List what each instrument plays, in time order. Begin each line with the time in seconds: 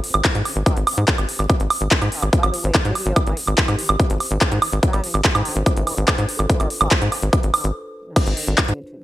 0.04 open hi-hat
0.14 analog synth bass G#1, closed hi-hat, high woodblock
0.25 kick, clap, closed hi-hat
0.35 analog synth bass G#2, closed hi-hat
0.45 open hi-hat, high woodblock
0.56 analog synth bass G#1, closed hi-hat
0.66 kick, closed hi-hat, high woodblock
0.77 analog synth bass G#1, closed hi-hat
0.87 open hi-hat, high woodblock
0.97 analog synth bass G#2, closed hi-hat
1.08 kick, clap, closed hi-hat
1.18 analog synth bass G#1, closed hi-hat, high woodblock
1.29 open hi-hat
1.39 analog synth bass G#1, closed hi-hat, high woodblock
1.50 kick, closed hi-hat, high woodblock
1.60 analog synth bass G#1, closed hi-hat
1.70 open hi-hat, high woodblock
1.81 analog synth bass G#1, closed hi-hat
1.91 kick, clap, closed hi-hat
2.02 analog synth bass G#2, closed hi-hat, high woodblock
2.12 open hi-hat
2.22 analog synth bass G#1, closed hi-hat, high woodblock
2.33 kick, closed hi-hat
2.43 analog synth bass G#1, closed hi-hat, high woodblock
2.54 open hi-hat
2.64 analog synth bass G#1, closed hi-hat
2.75 kick, clap, closed hi-hat, high woodblock
2.85 analog synth bass G#2, closed hi-hat
2.95 open hi-hat, high woodblock
3.06 analog synth bass G#1, closed hi-hat
3.16 kick, closed hi-hat, high woodblock
3.27 analog synth bass G#1, closed hi-hat
3.37 open hi-hat
3.47 analog synth bass G#1, closed hi-hat, high woodblock
3.58 kick, clap, closed hi-hat
3.68 analog synth bass G#2, closed hi-hat, high woodblock
3.79 open hi-hat
3.89 analog synth bass G#1, closed hi-hat, high woodblock
3.99 kick, closed hi-hat
4.10 analog synth bass G#1, closed hi-hat
4.20 open hi-hat, high woodblock
4.31 analog synth bass G#1, closed hi-hat
4.41 kick, clap, closed hi-hat, high woodblock
4.52 analog synth bass G#2, closed hi-hat
4.62 open hi-hat, high woodblock
4.72 analog synth bass G#1, closed hi-hat
4.83 kick, closed hi-hat
4.93 analog synth bass G#1, closed hi-hat, high woodblock
5.04 open hi-hat
5.14 analog synth bass G#1, closed hi-hat, high woodblock
5.25 kick, clap, closed hi-hat
5.35 analog synth bass G#2, closed hi-hat, high woodblock
5.45 open hi-hat
5.56 analog synth bass G#1, closed hi-hat
5.66 kick, closed hi-hat, high woodblock
5.77 analog synth bass G#1, closed hi-hat
5.87 open hi-hat, high woodblock
5.97 analog synth bass G#1, closed hi-hat
6.08 kick, clap, closed hi-hat, high woodblock
6.18 analog synth bass G#2, closed hi-hat
6.29 open hi-hat
6.39 analog synth bass G#1, closed hi-hat, high woodblock
6.50 kick, closed hi-hat
6.60 analog synth bass G#1, closed hi-hat, high woodblock
6.70 open hi-hat
6.81 analog synth bass G#1, closed hi-hat, high woodblock
6.91 kick, clap, closed hi-hat
7.02 analog synth bass G#2, closed hi-hat
7.12 open hi-hat, high woodblock
7.22 analog synth bass G#1, closed hi-hat
7.33 kick, closed hi-hat, high woodblock
7.43 analog synth bass G#1, closed hi-hat
7.54 open hi-hat, high woodblock
7.64 analog synth bass G#1, closed hi-hat
8.16 kick, closed hi-hat, crash, high woodblock
8.27 analog synth bass G#1, closed hi-hat
8.37 open hi-hat
8.47 analog synth bass G#1, closed hi-hat
8.58 kick, clap, closed hi-hat, high woodblock
8.68 analog synth bass G#2, closed hi-hat